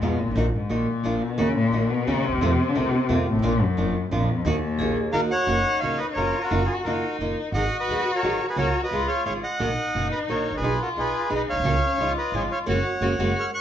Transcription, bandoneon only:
5.12 A#4 F5
5.31 C#5 F#5
5.80 C#5 F5
5.97 B4 D#5
6.13 A#4 C#5
6.41 F#4 A#4
6.66 F4 G#4
6.84 F#4 A#4
7.53 D#5 F#5
7.79 B4 D#5
8.15 A#4 C#5
8.49 G#4 B4
8.58 A#4 C#5
8.84 B4 D#5
9.07 C#5 F5
9.25 C#5 F5
9.43 D#5 F#5
10.11 B4 D#5
10.30 A#4 C#5
10.57 G#4 B4
10.82 F#4 A#4
10.99 G#4 B4
11.36 B4 D#5
11.49 C#5 F5
12.18 B4 D#5
12.35 G#4 C#5
12.51 C#5 F5
12.68 C#5 F#5
13.39 C#6 F6
13.54 C#6 F#6

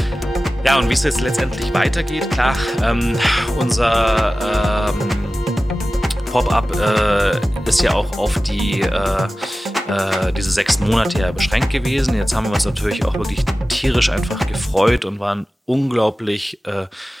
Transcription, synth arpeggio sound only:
0.12 A#3
0.35 F3
0.45 A3
0.69 G3
1.15 A#3
1.38 F3
1.51 A3
1.75 G3
2.21 G3
2.45 G3
2.91 G3
3.38 A#3
3.61 F3
3.71 A3
3.94 G3
4.41 A#3
4.64 F3
4.77 A3
5.00 G3
5.47 A#3
5.70 F3
5.80 A3
6.04 G3
6.50 A#3
6.73 F3
6.86 A3
7.10 G3
7.56 A#3
7.79 F3
7.89 A3
8.13 G3
8.59 A#3
8.83 F3
8.96 A3
9.19 G3
9.65 G3
9.89 G3
10.35 G3
10.82 A#3
11.05 F3
11.15 A3
11.38 G3
11.85 A#3
12.08 F3
12.21 A3
12.44 G3
12.91 A#3
13.14 F3
13.25 A3
13.48 G3
13.94 A#3
14.18 F3
14.30 A3
14.54 G3

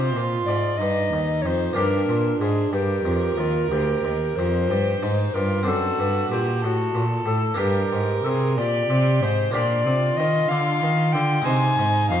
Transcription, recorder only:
Already playing: C5
0.46 D5
0.77 D#5
1.42 C#5
1.47 C5
1.76 A#4
2.40 G#4
2.72 G4
3.37 F4
3.70 G4
4.36 C5
5.34 A#4
5.67 A4
6.31 G4
6.62 G4
6.66 F#4
7.26 A4
7.59 G4
8.24 A4
8.29 G#4
8.57 D5
9.23 C5
9.54 D5
10.17 D#5
10.49 F5
11.13 G5
11.45 G#5
12.09 F5

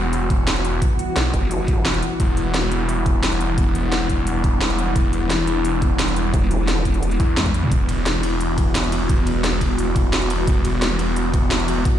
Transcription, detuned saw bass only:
Already playing: E1
1.16 B1
1.85 E1
2.20 E1
3.58 E1
4.96 E1
7.20 E2
7.72 E1
9.10 E1
10.47 E1

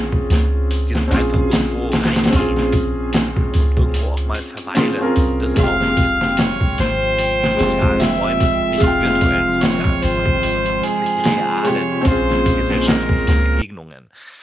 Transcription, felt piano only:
Already playing: C4 C#4 F4 G#4
1.08 C4 C#4
1.14 F4 G#4
2.29 C4 C#4
2.36 F4 G#4
4.75 C4 C#4 F4
4.79 G#4
4.98 C4 C#4 F4
5.02 A#4
5.54 C3 G#3
5.60 F4 G4
7.57 G#3 C4
7.63 F4 G4
8.78 C3 G#3
8.84 F4 G5
11.63 C3 G#3 F4
11.68 G4
12.01 C4 C#4
12.07 F4 G#4

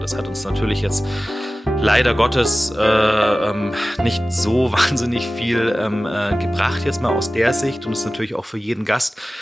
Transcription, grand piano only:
Already playing: D5
1.67 G4
2.45 G#4
2.83 C5
3.22 D5
3.99 F5
6.32 F4
7.09 G4
7.47 F4

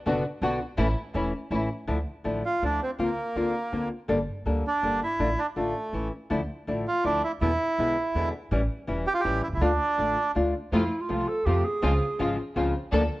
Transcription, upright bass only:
0.06 F#1
0.42 B1
0.78 A1
1.15 E1
1.51 A1
1.89 D2
2.25 A1
2.62 D2
2.99 D2
3.36 D2
3.73 D2
4.09 G1
4.46 D2
4.83 G1
5.19 A1
5.57 A1
5.93 A1
6.31 D2
6.68 A1
7.05 D2
7.41 E2
7.78 B1
8.15 E2
8.51 A1
8.88 E1
9.25 A1
9.48 B1
9.53 C2
9.57 C#2
9.61 D2
9.99 A1
10.36 D2
10.72 F2
11.10 C2
11.46 F2
11.83 C#2
12.20 G#1
12.56 C#2
12.92 D2

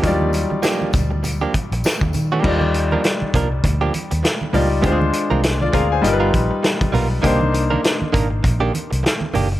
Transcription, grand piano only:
0.02 F#3 D#4 F4
0.07 G3 D5
2.42 G3 D#4 F4
2.48 D5
4.53 G3 D#4 F4 D5
4.81 G#3 D4 F4
4.86 C5
5.62 F4 D5
5.74 G#4 F5
5.92 C5 G#5
6.02 G3 D#4 F4
6.07 A#4
6.13 B4
7.21 A#3 D4 D#4
7.26 C5

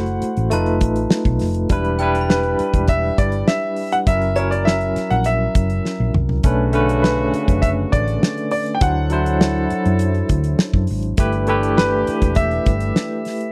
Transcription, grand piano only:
Already playing: F#5
2.30 B4
2.89 E5
3.18 D5
3.48 E5
3.93 F#5
4.07 E5
4.36 C#5
4.51 D5
4.65 E5
5.11 F#5
5.26 E5
7.02 B4
7.62 E5
7.92 D5
8.51 D5
8.75 G5
8.82 F#5
11.77 B4
12.36 E5

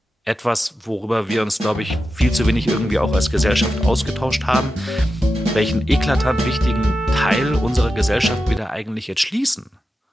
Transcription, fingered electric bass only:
2.21 D2
2.45 A1
2.90 C#2
3.14 D2
3.37 D2
3.83 C#2
4.06 G1
4.28 D2
4.75 G2
4.98 A1
5.22 A1
5.68 D#2
5.92 D2
6.27 D2
6.38 C#2
6.61 B1
6.84 A1
7.08 D3
7.32 A1
7.54 G#1
7.77 G1
8.12 G1
8.24 F#1
8.47 E1

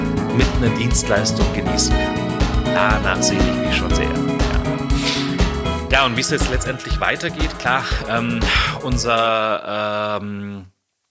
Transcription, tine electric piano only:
Already playing: E3 A3 B3 C#4 G#4
1.16 C#5 E5
1.41 G#4 E5
1.65 F#3 A3 B3 D4 A4 F#5
1.72 D#4
3.15 F#3 A3 B3 D#4 E4
3.22 F#4
3.89 E3 G#3 B3 C#4 G#4
5.15 F#4
5.41 G#4
5.65 B4

